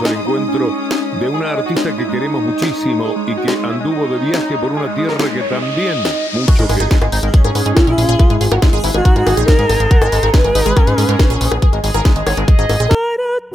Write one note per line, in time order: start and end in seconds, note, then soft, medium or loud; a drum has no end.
0.00 6.48 G#3 medium
0.00 6.49 D#4 medium
0.00 6.48 G#4 medium
0.00 1.08 D#5 medium
0.00 6.48 D#6 medium
0.05 0.10 G#3 medium
0.05 snare loud
0.16 0.21 G#3 medium
0.27 0.31 D#4 medium
0.37 0.42 G#3 medium
0.48 1.25 C#4 loud
0.91 snare loud
0.95 6.48 C#5 medium
1.34 1.39 G#4 loud
1.44 1.49 G#3 medium
1.55 1.60 G#3 medium
1.66 1.71 F#4 medium
1.77 1.81 G#3 medium
1.77 snare loud
1.87 1.92 G#3 medium
1.98 2.03 E4 medium
2.09 2.14 G#3 medium
2.19 2.97 D#4 loud
2.62 snare loud
3.05 3.10 G#4 loud
3.05 riser medium
3.16 3.21 G#3 medium
3.27 3.31 G#3 medium
3.37 3.42 F#4 medium
3.48 3.53 G#3 medium
3.48 snare loud
3.59 3.64 G#3 medium
3.70 3.74 E4 medium
3.80 3.85 G#3 medium
3.91 4.68 D#4 loud
4.34 snare loud
4.77 4.81 G#4 loud
4.87 4.92 G#3 medium
4.98 5.03 G#3 medium
5.09 5.14 A#4 medium
5.09 snare soft
5.19 5.24 G#3 medium
5.19 snare loud
5.30 5.35 G#3 medium
5.41 5.46 C#5 medium
5.52 5.56 G#3 medium
5.62 6.39 D#5 loud
6.05 snare loud
6.48 6.53 F#4 loud
6.48 6.52 G#4 medium
6.48 12.95 G#4 medium
6.48 kick loud
6.48 closed hi-hat medium
6.48 crash loud
6.59 6.65 G#1 medium
6.59 6.64 G#3 medium
6.59 6.63 A#4 medium
6.59 closed hi-hat medium
6.69 6.76 G#1 loud
6.69 6.74 G#3 medium
6.69 6.73 G#4 medium
6.69 open hi-hat loud
6.69 high bongo soft
6.80 6.87 G#1 medium
6.80 6.85 D#4 medium
6.80 6.86 G#4 loud
6.80 closed hi-hat medium
6.91 6.96 G#3 medium
6.91 6.95 B4 medium
6.91 kick loud
6.91 snare loud
6.91 closed hi-hat medium
7.02 7.08 G#1 medium
7.02 7.06 G#3 medium
7.02 7.04 G#4 medium
7.02 closed hi-hat medium
7.02 high bongo medium
7.12 7.19 G#1 loud
7.12 7.17 D#4 medium
7.12 7.16 G#4 medium
7.12 open hi-hat loud
7.23 7.30 G#1 loud
7.23 7.28 G#3 medium
7.23 7.27 A#4 medium
7.23 closed hi-hat medium
7.34 8.11 C#4 loud
7.34 7.38 G#4 medium
7.34 kick loud
7.34 closed hi-hat medium
7.44 7.51 G#2 medium
7.44 7.50 G#4 loud
7.44 closed hi-hat medium
7.44 high bongo soft
7.55 7.62 G#2 medium
7.55 7.59 B4 medium
7.55 open hi-hat loud
7.66 7.73 G#2 loud
7.66 7.68 G#4 medium
7.66 closed hi-hat medium
7.77 7.81 G#4 medium
7.77 kick loud
7.77 snare loud
7.77 closed hi-hat medium
7.77 high bongo medium
7.87 7.94 A#1 medium
7.87 7.91 A#4 medium
7.87 closed hi-hat medium
7.98 8.05 A#1 loud
7.98 8.02 G#4 medium
7.98 open hi-hat loud
8.09 8.15 A#1 medium
8.09 8.15 G#4 loud
8.09 closed hi-hat medium
8.19 8.24 G#4 loud
8.19 8.23 B4 medium
8.19 kick loud
8.19 closed hi-hat medium
8.19 high bongo soft
8.30 8.37 G#1 medium
8.30 8.35 G#3 medium
8.30 8.33 G#4 medium
8.30 closed hi-hat medium
8.41 8.48 G#1 loud
8.41 8.46 G#3 medium
8.41 8.45 G#4 medium
8.41 open hi-hat loud
8.52 8.58 G#1 medium
8.52 8.56 F#4 loud
8.52 8.56 A#4 medium
8.52 closed hi-hat medium
8.52 high bongo medium
8.62 8.67 G#3 medium
8.62 8.66 G#4 medium
8.62 kick loud
8.62 snare loud
8.62 closed hi-hat medium
8.73 8.80 G#1 medium
8.73 8.78 G#3 medium
8.73 8.79 G#4 loud
8.73 closed hi-hat medium
8.84 8.90 G#1 loud
8.84 8.89 E4 medium
8.84 8.88 B4 medium
8.84 open hi-hat loud
8.94 9.01 G#1 medium
8.94 8.99 G#3 medium
8.94 8.97 G#4 medium
8.94 closed hi-hat medium
8.94 high bongo soft
9.05 9.82 D#4 loud
9.05 9.09 G#4 medium
9.05 kick loud
9.05 closed hi-hat medium
9.16 9.23 G#2 medium
9.16 9.20 A#4 medium
9.16 closed hi-hat medium
9.27 9.33 G#1 loud
9.27 9.31 G#4 medium
9.27 open hi-hat loud
9.27 high bongo medium
9.37 9.44 A#1 loud
9.37 9.43 G#4 loud
9.37 closed hi-hat medium
9.48 9.52 B4 medium
9.48 kick loud
9.48 snare loud
9.48 closed hi-hat medium
9.59 9.65 G#2 medium
9.59 9.61 G#4 medium
9.59 closed hi-hat medium
9.69 9.76 G#1 loud
9.69 9.73 G#4 medium
9.69 open hi-hat loud
9.69 high bongo soft
9.80 9.87 G#1 medium
9.80 9.84 A#4 medium
9.80 closed hi-hat medium
9.91 9.96 F#4 loud
9.91 9.95 G#4 medium
9.91 kick loud
9.91 closed hi-hat medium
10.02 10.08 G#1 medium
10.02 10.06 G#3 medium
10.02 10.08 G#4 loud
10.02 closed hi-hat medium
10.02 high bongo medium
10.12 10.19 G#1 loud
10.12 10.17 G#3 medium
10.12 10.16 B4 medium
10.12 open hi-hat loud
10.23 10.30 G#1 medium
10.23 10.28 D#4 medium
10.23 10.25 G#4 medium
10.23 closed hi-hat medium
10.34 10.39 G#3 medium
10.34 10.38 G#4 medium
10.34 kick loud
10.34 snare loud
10.34 closed hi-hat medium
10.44 10.51 G#1 medium
10.44 10.49 G#3 medium
10.44 10.48 A#4 medium
10.44 closed hi-hat medium
10.44 high bongo soft
10.55 10.62 G#1 loud
10.55 10.60 D#4 medium
10.55 10.59 G#4 medium
10.55 open hi-hat loud
10.66 10.73 G#1 medium
10.66 10.71 G#3 medium
10.66 10.72 G#4 loud
10.66 closed hi-hat medium
10.77 11.54 C#4 loud
10.77 10.81 B4 medium
10.77 kick loud
10.77 closed hi-hat medium
10.77 high bongo medium
10.87 10.94 G#2 medium
10.87 10.90 G#4 medium
10.87 closed hi-hat medium
10.98 11.05 G#2 loud
10.98 11.02 G#4 medium
10.98 open hi-hat loud
11.09 11.15 G#2 medium
11.09 11.13 A#4 medium
11.09 closed hi-hat medium
11.19 11.23 G#4 medium
11.19 kick loud
11.19 snare loud
11.19 closed hi-hat medium
11.19 high bongo soft
11.30 11.37 A#1 medium
11.30 11.36 G#4 loud
11.30 closed hi-hat medium
11.41 11.48 A#1 loud
11.41 11.45 B4 medium
11.41 open hi-hat loud
11.52 11.58 A#1 loud
11.52 11.54 G#4 medium
11.52 high bongo medium
11.62 11.66 G#4 medium
11.62 11.67 G#4 loud
11.62 kick loud
11.62 closed hi-hat medium
11.73 11.80 G#1 medium
11.73 11.78 G#3 medium
11.73 11.77 A#4 medium
11.73 closed hi-hat medium
11.84 11.90 G#1 loud
11.84 11.89 G#3 medium
11.84 11.88 G#4 medium
11.84 open hi-hat loud
11.94 12.01 G#1 medium
11.94 12.00 G#4 loud
11.94 11.99 A#4 medium
11.94 closed hi-hat soft
11.94 high bongo soft
12.05 12.10 G#3 medium
12.05 12.09 B4 medium
12.05 kick loud
12.05 snare loud
12.05 closed hi-hat medium
12.16 12.23 G#1 medium
12.16 12.21 G#3 medium
12.16 12.18 G#4 medium
12.16 closed hi-hat medium
12.27 12.33 G#1 loud
12.27 12.31 G#4 medium
12.27 12.31 C#5 medium
12.27 open hi-hat loud
12.27 high bongo medium
12.37 12.44 G#1 loud
12.37 12.42 G#3 medium
12.37 12.41 A#4 medium
12.37 closed hi-hat medium
12.48 12.52 G#4 medium
12.48 12.95 D#5 loud
12.48 kick loud
12.48 closed hi-hat medium
12.59 12.65 G#1 medium
12.59 12.65 G#4 loud
12.59 closed hi-hat medium
12.69 12.76 G#1 loud
12.69 12.72 G#4 medium
12.69 open hi-hat loud
12.69 high bongo soft
12.80 12.87 A#1 medium
12.80 12.84 G#4 loud
12.80 closed hi-hat medium
12.91 12.95 G#4 medium
12.91 kick loud
12.91 snare loud
12.91 closed hi-hat medium